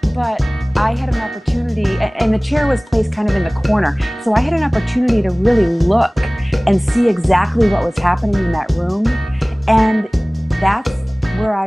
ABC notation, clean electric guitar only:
X:1
M:4/4
L:1/16
Q:"Swing 16ths" 1/4=83
K:Ebdor
V:1 name="Clean electric guitar"
z2 [B,EG] z3 [B,EG] z3 [B,EG] z3 [B,EG] z | z2 [B,EG] z3 [B,EG] z3 [B,EG] z3 [B,EG] z | z2 [B,EG] z3 [B,EG] z3 [B,EG] z3 [B,EG] z | z2 [B,EG] z3 [B,EG] z3 [B,EG] z3 [B,EG] z |]